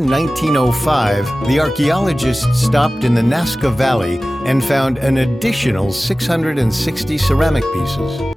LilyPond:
<<
  \new Staff \with { instrumentName = "Mandolin" } { \time 6/8 \key b \minor \tempo 4. = 101 d''8 cis''8 d''8 ais'4 b'8 | cis''8 ais'8 b'8 cis''4 e''8 | dis''8 cis''8 dis''8 a'4 b'8 | cis''8 eis''8 dis''8 cis''4 ais'8 |
r2. | r2. | cis''8 b'8 cis''4. ais'8 | }
  \new Staff \with { instrumentName = "Nylon-string guitar" } { \time 6/8 \key b \minor b,8 <b d' fis'>8 <b d' fis'>8 fis8 <b d' fis'>8 <b d' fis'>8 | cis8 <cis' e' g'>8 <cis' e' g'>8 cis8 <cis' e' g'>8 <cis' e' g'>8 | b,8 <a b dis'>8 <a b dis'>8 fis8 <a b dis'>8 <a b dis'>8 | cis8 <gis cis' eis'>8 <gis cis' eis'>8 gis8 <gis cis' eis'>8 <gis cis' eis'>8 |
cis8 <b cis' fis'>8 <b cis' fis'>8 cis8 <b cis' fis'>8 <b cis' fis'>8 | b,8 <b d' fis'>8 <b d' fis'>8 fis8 <b d' fis'>8 <b d' fis'>8 | fis8 <e' fis' ais'>8 <e' fis' ais'>8 cis8 <e' fis' ais'>8 <e' fis' ais'>8 | }
  \new Staff \with { instrumentName = "Upright bass" } { \clef bass \time 6/8 \key b \minor b,,4. b,,4 b,,8 | cis,4. cis,4 cis,8 | b,,4. b,,4 b,,8 | cis,4. cis,4 cis,8 |
cis,4. cis,4 cis,8 | b,,4. b,,4 g,,8 | fis,,4. fis,,4 fis,,8 | }
>>